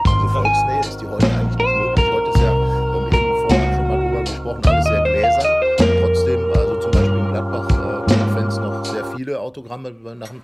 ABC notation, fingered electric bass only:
X:1
M:12/8
L:1/8
Q:3/8=52
K:Ebdor
V:1 name="Fingered electric bass" clef=bass
A,,,3 B,,,3 C,,3 D,,3 | E,,3 F,,3 =G,,3 A,,3 |]